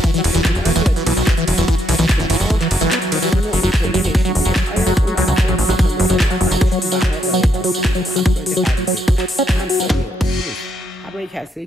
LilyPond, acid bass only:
\new Staff \with { instrumentName = "Acid bass" } { \clef bass \time 4/4 \key e \dorian \tempo 4 = 146 e16 e16 r16 e16 e16 r16 e16 e16 r16 e16 e16 r16 e16 e16 r16 e16 | e16 r16 e16 e16 r16 e16 e16 r16 e16 e16 r16 e16 b16 r16 dis16 e16 | fis16 r16 fis16 fis16 r16 fis16 fis16 r16 fis16 fis16 r16 fis16 fis16 r16 fis16 fis16 | r16 fis16 fis16 r16 fis16 fis16 r16 fis16 fis16 r16 fis16 fis16 r16 fis16 fis16 r16 |
fis16 fis16 r16 fis16 fis16 r16 fis16 fis16 r16 fis16 fis16 r16 fis16 fis16 r16 fis16 | fis16 r16 fis16 fis16 r16 fis16 fis16 r16 fis16 fis16 r16 cis'16 fis16 r16 fis'16 fis16 | fis16 r8 fis8 r2 r8. | }